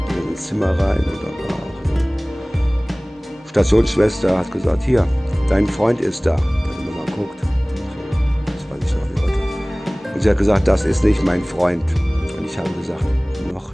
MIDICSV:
0, 0, Header, 1, 5, 480
1, 0, Start_track
1, 0, Tempo, 697674
1, 546, Time_signature, 4, 2, 24, 8
1, 9294, End_track
2, 0, Start_track
2, 0, Title_t, "Violin section"
2, 0, Program_c, 0, 48
2, 0, Note_on_c, 0, 84, 88
2, 180, Note_off_c, 0, 84, 0
2, 537, Note_on_c, 0, 86, 102
2, 892, Note_off_c, 0, 86, 0
2, 917, Note_on_c, 0, 82, 83
2, 1134, Note_off_c, 0, 82, 0
2, 1748, Note_on_c, 0, 86, 79
2, 1867, Note_off_c, 0, 86, 0
2, 2469, Note_on_c, 0, 86, 107
2, 2818, Note_off_c, 0, 86, 0
2, 2853, Note_on_c, 0, 82, 80
2, 3063, Note_off_c, 0, 82, 0
2, 3672, Note_on_c, 0, 84, 93
2, 4020, Note_off_c, 0, 84, 0
2, 4398, Note_on_c, 0, 86, 114
2, 4743, Note_off_c, 0, 86, 0
2, 4756, Note_on_c, 0, 82, 81
2, 4974, Note_off_c, 0, 82, 0
2, 5585, Note_on_c, 0, 86, 73
2, 5705, Note_off_c, 0, 86, 0
2, 6308, Note_on_c, 0, 86, 111
2, 6658, Note_off_c, 0, 86, 0
2, 6673, Note_on_c, 0, 82, 76
2, 6892, Note_off_c, 0, 82, 0
2, 7512, Note_on_c, 0, 84, 91
2, 7860, Note_off_c, 0, 84, 0
2, 8217, Note_on_c, 0, 86, 98
2, 8572, Note_off_c, 0, 86, 0
2, 8595, Note_on_c, 0, 82, 82
2, 8813, Note_off_c, 0, 82, 0
2, 9294, End_track
3, 0, Start_track
3, 0, Title_t, "String section"
3, 0, Program_c, 1, 48
3, 0, Note_on_c, 1, 51, 111
3, 0, Note_on_c, 1, 60, 102
3, 0, Note_on_c, 1, 62, 91
3, 0, Note_on_c, 1, 70, 106
3, 481, Note_off_c, 1, 51, 0
3, 483, Note_off_c, 1, 60, 0
3, 485, Note_off_c, 1, 62, 0
3, 488, Note_off_c, 1, 70, 0
3, 537, Note_on_c, 1, 54, 102
3, 542, Note_on_c, 1, 60, 91
3, 546, Note_on_c, 1, 63, 98
3, 551, Note_on_c, 1, 70, 109
3, 1259, Note_off_c, 1, 60, 0
3, 1262, Note_off_c, 1, 54, 0
3, 1263, Note_on_c, 1, 51, 94
3, 1266, Note_off_c, 1, 63, 0
3, 1268, Note_on_c, 1, 60, 91
3, 1269, Note_off_c, 1, 70, 0
3, 1272, Note_on_c, 1, 62, 87
3, 1277, Note_on_c, 1, 70, 111
3, 1395, Note_off_c, 1, 51, 0
3, 1399, Note_off_c, 1, 60, 0
3, 1403, Note_on_c, 1, 51, 106
3, 1404, Note_off_c, 1, 62, 0
3, 1408, Note_on_c, 1, 60, 91
3, 1409, Note_off_c, 1, 70, 0
3, 1412, Note_on_c, 1, 62, 94
3, 1417, Note_on_c, 1, 70, 111
3, 2168, Note_off_c, 1, 51, 0
3, 2171, Note_off_c, 1, 60, 0
3, 2173, Note_off_c, 1, 62, 0
3, 2175, Note_off_c, 1, 70, 0
3, 2214, Note_on_c, 1, 51, 79
3, 2218, Note_on_c, 1, 60, 72
3, 2222, Note_on_c, 1, 62, 70
3, 2227, Note_on_c, 1, 70, 91
3, 2443, Note_off_c, 1, 51, 0
3, 2445, Note_off_c, 1, 60, 0
3, 2447, Note_off_c, 1, 62, 0
3, 2450, Note_off_c, 1, 70, 0
3, 2466, Note_on_c, 1, 55, 110
3, 2471, Note_on_c, 1, 58, 93
3, 2475, Note_on_c, 1, 62, 92
3, 2480, Note_on_c, 1, 57, 120
3, 3358, Note_off_c, 1, 55, 0
3, 3360, Note_off_c, 1, 58, 0
3, 3362, Note_off_c, 1, 62, 0
3, 3365, Note_off_c, 1, 57, 0
3, 3432, Note_on_c, 1, 51, 111
3, 3437, Note_on_c, 1, 60, 100
3, 3441, Note_on_c, 1, 62, 95
3, 3445, Note_on_c, 1, 70, 109
3, 4320, Note_off_c, 1, 51, 0
3, 4323, Note_off_c, 1, 60, 0
3, 4325, Note_off_c, 1, 62, 0
3, 4327, Note_off_c, 1, 70, 0
3, 4377, Note_on_c, 1, 54, 101
3, 4382, Note_on_c, 1, 60, 95
3, 4386, Note_on_c, 1, 63, 98
3, 4391, Note_on_c, 1, 70, 110
3, 5100, Note_off_c, 1, 60, 0
3, 5101, Note_off_c, 1, 54, 0
3, 5103, Note_on_c, 1, 51, 93
3, 5106, Note_off_c, 1, 63, 0
3, 5108, Note_off_c, 1, 70, 0
3, 5108, Note_on_c, 1, 60, 90
3, 5112, Note_on_c, 1, 62, 87
3, 5117, Note_on_c, 1, 70, 113
3, 5234, Note_off_c, 1, 51, 0
3, 5238, Note_off_c, 1, 60, 0
3, 5242, Note_on_c, 1, 51, 110
3, 5243, Note_off_c, 1, 62, 0
3, 5247, Note_off_c, 1, 70, 0
3, 5247, Note_on_c, 1, 60, 92
3, 5251, Note_on_c, 1, 62, 100
3, 5256, Note_on_c, 1, 70, 106
3, 6008, Note_off_c, 1, 51, 0
3, 6010, Note_off_c, 1, 60, 0
3, 6012, Note_off_c, 1, 62, 0
3, 6014, Note_off_c, 1, 70, 0
3, 6053, Note_on_c, 1, 51, 82
3, 6058, Note_on_c, 1, 60, 72
3, 6063, Note_on_c, 1, 62, 68
3, 6067, Note_on_c, 1, 70, 96
3, 6283, Note_off_c, 1, 51, 0
3, 6285, Note_off_c, 1, 60, 0
3, 6288, Note_off_c, 1, 62, 0
3, 6290, Note_off_c, 1, 70, 0
3, 6306, Note_on_c, 1, 55, 108
3, 6311, Note_on_c, 1, 58, 91
3, 6316, Note_on_c, 1, 62, 92
3, 6320, Note_on_c, 1, 57, 119
3, 7198, Note_off_c, 1, 55, 0
3, 7200, Note_off_c, 1, 58, 0
3, 7202, Note_off_c, 1, 62, 0
3, 7205, Note_off_c, 1, 57, 0
3, 7272, Note_on_c, 1, 51, 109
3, 7277, Note_on_c, 1, 60, 100
3, 7281, Note_on_c, 1, 62, 91
3, 7285, Note_on_c, 1, 70, 107
3, 8161, Note_off_c, 1, 51, 0
3, 8163, Note_off_c, 1, 60, 0
3, 8165, Note_off_c, 1, 62, 0
3, 8167, Note_off_c, 1, 70, 0
3, 8216, Note_on_c, 1, 54, 107
3, 8221, Note_on_c, 1, 60, 94
3, 8225, Note_on_c, 1, 63, 94
3, 8230, Note_on_c, 1, 70, 111
3, 8940, Note_off_c, 1, 60, 0
3, 8941, Note_off_c, 1, 54, 0
3, 8944, Note_on_c, 1, 51, 90
3, 8946, Note_off_c, 1, 63, 0
3, 8948, Note_off_c, 1, 70, 0
3, 8948, Note_on_c, 1, 60, 91
3, 8953, Note_on_c, 1, 62, 84
3, 8958, Note_on_c, 1, 70, 109
3, 9075, Note_off_c, 1, 51, 0
3, 9080, Note_off_c, 1, 60, 0
3, 9083, Note_on_c, 1, 51, 108
3, 9084, Note_off_c, 1, 62, 0
3, 9088, Note_off_c, 1, 70, 0
3, 9088, Note_on_c, 1, 60, 98
3, 9092, Note_on_c, 1, 62, 96
3, 9096, Note_on_c, 1, 70, 115
3, 9294, Note_off_c, 1, 51, 0
3, 9294, Note_off_c, 1, 60, 0
3, 9294, Note_off_c, 1, 62, 0
3, 9294, Note_off_c, 1, 70, 0
3, 9294, End_track
4, 0, Start_track
4, 0, Title_t, "Sub bass"
4, 0, Program_c, 2, 38
4, 442, Note_on_c, 2, 39, 92
4, 531, Note_off_c, 2, 39, 0
4, 548, Note_on_c, 2, 38, 102
4, 748, Note_off_c, 2, 38, 0
4, 1272, Note_on_c, 2, 36, 104
4, 1471, Note_off_c, 2, 36, 0
4, 1749, Note_on_c, 2, 34, 88
4, 1949, Note_off_c, 2, 34, 0
4, 2469, Note_on_c, 2, 31, 106
4, 2669, Note_off_c, 2, 31, 0
4, 3323, Note_on_c, 2, 34, 85
4, 3411, Note_off_c, 2, 34, 0
4, 3432, Note_on_c, 2, 36, 108
4, 3630, Note_off_c, 2, 36, 0
4, 3669, Note_on_c, 2, 34, 97
4, 3869, Note_off_c, 2, 34, 0
4, 4283, Note_on_c, 2, 39, 91
4, 4371, Note_off_c, 2, 39, 0
4, 4389, Note_on_c, 2, 38, 101
4, 4588, Note_off_c, 2, 38, 0
4, 5112, Note_on_c, 2, 36, 97
4, 5310, Note_off_c, 2, 36, 0
4, 5588, Note_on_c, 2, 34, 91
4, 5788, Note_off_c, 2, 34, 0
4, 6308, Note_on_c, 2, 31, 104
4, 6508, Note_off_c, 2, 31, 0
4, 7162, Note_on_c, 2, 34, 82
4, 7250, Note_off_c, 2, 34, 0
4, 7271, Note_on_c, 2, 36, 105
4, 7470, Note_off_c, 2, 36, 0
4, 7508, Note_on_c, 2, 34, 93
4, 7708, Note_off_c, 2, 34, 0
4, 8123, Note_on_c, 2, 39, 91
4, 8211, Note_off_c, 2, 39, 0
4, 8228, Note_on_c, 2, 38, 103
4, 8428, Note_off_c, 2, 38, 0
4, 8951, Note_on_c, 2, 36, 100
4, 9150, Note_off_c, 2, 36, 0
4, 9294, End_track
5, 0, Start_track
5, 0, Title_t, "Drums"
5, 65, Note_on_c, 9, 42, 74
5, 66, Note_on_c, 9, 26, 76
5, 69, Note_on_c, 9, 40, 99
5, 73, Note_on_c, 9, 38, 122
5, 134, Note_off_c, 9, 26, 0
5, 134, Note_off_c, 9, 42, 0
5, 138, Note_off_c, 9, 40, 0
5, 142, Note_off_c, 9, 38, 0
5, 303, Note_on_c, 9, 42, 58
5, 303, Note_on_c, 9, 82, 57
5, 372, Note_off_c, 9, 42, 0
5, 372, Note_off_c, 9, 82, 0
5, 546, Note_on_c, 9, 36, 122
5, 549, Note_on_c, 9, 42, 92
5, 615, Note_off_c, 9, 36, 0
5, 617, Note_off_c, 9, 42, 0
5, 785, Note_on_c, 9, 42, 47
5, 785, Note_on_c, 9, 82, 46
5, 854, Note_off_c, 9, 42, 0
5, 854, Note_off_c, 9, 82, 0
5, 1025, Note_on_c, 9, 26, 76
5, 1030, Note_on_c, 9, 40, 102
5, 1033, Note_on_c, 9, 38, 126
5, 1035, Note_on_c, 9, 42, 71
5, 1094, Note_off_c, 9, 26, 0
5, 1098, Note_off_c, 9, 40, 0
5, 1102, Note_off_c, 9, 38, 0
5, 1103, Note_off_c, 9, 42, 0
5, 1270, Note_on_c, 9, 36, 100
5, 1272, Note_on_c, 9, 82, 61
5, 1339, Note_off_c, 9, 36, 0
5, 1341, Note_off_c, 9, 82, 0
5, 1503, Note_on_c, 9, 42, 95
5, 1572, Note_off_c, 9, 42, 0
5, 1647, Note_on_c, 9, 38, 39
5, 1715, Note_off_c, 9, 38, 0
5, 1747, Note_on_c, 9, 36, 98
5, 1750, Note_on_c, 9, 82, 49
5, 1816, Note_off_c, 9, 36, 0
5, 1819, Note_off_c, 9, 82, 0
5, 1986, Note_on_c, 9, 26, 76
5, 1987, Note_on_c, 9, 42, 76
5, 1991, Note_on_c, 9, 40, 97
5, 1995, Note_on_c, 9, 38, 123
5, 2055, Note_off_c, 9, 26, 0
5, 2056, Note_off_c, 9, 42, 0
5, 2060, Note_off_c, 9, 40, 0
5, 2063, Note_off_c, 9, 38, 0
5, 2224, Note_on_c, 9, 42, 58
5, 2224, Note_on_c, 9, 82, 56
5, 2293, Note_off_c, 9, 42, 0
5, 2293, Note_off_c, 9, 82, 0
5, 2467, Note_on_c, 9, 36, 124
5, 2469, Note_on_c, 9, 42, 96
5, 2536, Note_off_c, 9, 36, 0
5, 2538, Note_off_c, 9, 42, 0
5, 2706, Note_on_c, 9, 42, 45
5, 2706, Note_on_c, 9, 82, 47
5, 2774, Note_off_c, 9, 42, 0
5, 2774, Note_off_c, 9, 82, 0
5, 2944, Note_on_c, 9, 26, 74
5, 2950, Note_on_c, 9, 40, 100
5, 2954, Note_on_c, 9, 38, 125
5, 2955, Note_on_c, 9, 42, 74
5, 3013, Note_off_c, 9, 26, 0
5, 3018, Note_off_c, 9, 40, 0
5, 3022, Note_off_c, 9, 38, 0
5, 3024, Note_off_c, 9, 42, 0
5, 3190, Note_on_c, 9, 36, 98
5, 3192, Note_on_c, 9, 82, 62
5, 3259, Note_off_c, 9, 36, 0
5, 3261, Note_off_c, 9, 82, 0
5, 3422, Note_on_c, 9, 42, 91
5, 3430, Note_on_c, 9, 36, 90
5, 3491, Note_off_c, 9, 42, 0
5, 3499, Note_off_c, 9, 36, 0
5, 3667, Note_on_c, 9, 36, 99
5, 3669, Note_on_c, 9, 82, 49
5, 3736, Note_off_c, 9, 36, 0
5, 3738, Note_off_c, 9, 82, 0
5, 3906, Note_on_c, 9, 42, 76
5, 3907, Note_on_c, 9, 26, 78
5, 3910, Note_on_c, 9, 40, 97
5, 3914, Note_on_c, 9, 38, 121
5, 3975, Note_off_c, 9, 42, 0
5, 3976, Note_off_c, 9, 26, 0
5, 3979, Note_off_c, 9, 40, 0
5, 3983, Note_off_c, 9, 38, 0
5, 4144, Note_on_c, 9, 42, 57
5, 4144, Note_on_c, 9, 82, 57
5, 4212, Note_off_c, 9, 42, 0
5, 4212, Note_off_c, 9, 82, 0
5, 4387, Note_on_c, 9, 36, 123
5, 4389, Note_on_c, 9, 42, 97
5, 4455, Note_off_c, 9, 36, 0
5, 4457, Note_off_c, 9, 42, 0
5, 4624, Note_on_c, 9, 42, 48
5, 4624, Note_on_c, 9, 82, 47
5, 4693, Note_off_c, 9, 42, 0
5, 4693, Note_off_c, 9, 82, 0
5, 4863, Note_on_c, 9, 26, 75
5, 4869, Note_on_c, 9, 40, 100
5, 4873, Note_on_c, 9, 38, 126
5, 4874, Note_on_c, 9, 42, 76
5, 4932, Note_off_c, 9, 26, 0
5, 4938, Note_off_c, 9, 40, 0
5, 4942, Note_off_c, 9, 38, 0
5, 4943, Note_off_c, 9, 42, 0
5, 5110, Note_on_c, 9, 36, 98
5, 5111, Note_on_c, 9, 82, 59
5, 5179, Note_off_c, 9, 36, 0
5, 5180, Note_off_c, 9, 82, 0
5, 5342, Note_on_c, 9, 42, 94
5, 5410, Note_off_c, 9, 42, 0
5, 5486, Note_on_c, 9, 38, 39
5, 5555, Note_off_c, 9, 38, 0
5, 5587, Note_on_c, 9, 36, 96
5, 5589, Note_on_c, 9, 82, 49
5, 5656, Note_off_c, 9, 36, 0
5, 5658, Note_off_c, 9, 82, 0
5, 5826, Note_on_c, 9, 26, 76
5, 5826, Note_on_c, 9, 42, 74
5, 5830, Note_on_c, 9, 40, 97
5, 5834, Note_on_c, 9, 38, 126
5, 5894, Note_off_c, 9, 26, 0
5, 5895, Note_off_c, 9, 42, 0
5, 5898, Note_off_c, 9, 40, 0
5, 5902, Note_off_c, 9, 38, 0
5, 6063, Note_on_c, 9, 42, 56
5, 6063, Note_on_c, 9, 82, 55
5, 6068, Note_on_c, 9, 36, 94
5, 6132, Note_off_c, 9, 42, 0
5, 6132, Note_off_c, 9, 82, 0
5, 6136, Note_off_c, 9, 36, 0
5, 6306, Note_on_c, 9, 36, 124
5, 6309, Note_on_c, 9, 42, 93
5, 6375, Note_off_c, 9, 36, 0
5, 6377, Note_off_c, 9, 42, 0
5, 6545, Note_on_c, 9, 42, 46
5, 6545, Note_on_c, 9, 82, 49
5, 6613, Note_off_c, 9, 42, 0
5, 6613, Note_off_c, 9, 82, 0
5, 6784, Note_on_c, 9, 26, 75
5, 6789, Note_on_c, 9, 40, 98
5, 6793, Note_on_c, 9, 38, 124
5, 6794, Note_on_c, 9, 42, 73
5, 6853, Note_off_c, 9, 26, 0
5, 6858, Note_off_c, 9, 40, 0
5, 6862, Note_off_c, 9, 38, 0
5, 6863, Note_off_c, 9, 42, 0
5, 7030, Note_on_c, 9, 36, 100
5, 7032, Note_on_c, 9, 82, 60
5, 7099, Note_off_c, 9, 36, 0
5, 7100, Note_off_c, 9, 82, 0
5, 7262, Note_on_c, 9, 42, 97
5, 7270, Note_on_c, 9, 36, 93
5, 7331, Note_off_c, 9, 42, 0
5, 7338, Note_off_c, 9, 36, 0
5, 7507, Note_on_c, 9, 36, 96
5, 7510, Note_on_c, 9, 82, 48
5, 7576, Note_off_c, 9, 36, 0
5, 7579, Note_off_c, 9, 82, 0
5, 7745, Note_on_c, 9, 26, 77
5, 7746, Note_on_c, 9, 42, 75
5, 7750, Note_on_c, 9, 40, 98
5, 7754, Note_on_c, 9, 38, 121
5, 7814, Note_off_c, 9, 26, 0
5, 7815, Note_off_c, 9, 42, 0
5, 7819, Note_off_c, 9, 40, 0
5, 7822, Note_off_c, 9, 38, 0
5, 7983, Note_on_c, 9, 42, 57
5, 7983, Note_on_c, 9, 82, 56
5, 8052, Note_off_c, 9, 42, 0
5, 8052, Note_off_c, 9, 82, 0
5, 8226, Note_on_c, 9, 36, 126
5, 8229, Note_on_c, 9, 42, 96
5, 8295, Note_off_c, 9, 36, 0
5, 8298, Note_off_c, 9, 42, 0
5, 8465, Note_on_c, 9, 42, 47
5, 8465, Note_on_c, 9, 82, 47
5, 8534, Note_off_c, 9, 42, 0
5, 8534, Note_off_c, 9, 82, 0
5, 8704, Note_on_c, 9, 26, 77
5, 8709, Note_on_c, 9, 40, 101
5, 8713, Note_on_c, 9, 38, 127
5, 8714, Note_on_c, 9, 42, 74
5, 8773, Note_off_c, 9, 26, 0
5, 8778, Note_off_c, 9, 40, 0
5, 8782, Note_off_c, 9, 38, 0
5, 8783, Note_off_c, 9, 42, 0
5, 8950, Note_on_c, 9, 36, 98
5, 8951, Note_on_c, 9, 82, 63
5, 9018, Note_off_c, 9, 36, 0
5, 9020, Note_off_c, 9, 82, 0
5, 9182, Note_on_c, 9, 42, 94
5, 9251, Note_off_c, 9, 42, 0
5, 9294, End_track
0, 0, End_of_file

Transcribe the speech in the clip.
Bin dann ins Zimmer rein und da war auch eine Stationsschwester hat gesagt, hier, dein Freund ist da. Deine Mama guckt und äh, das weiß ich noch wie heute. Und sie hat gesagt, das ist nicht mein Freund. Und ich habe gesagt, noch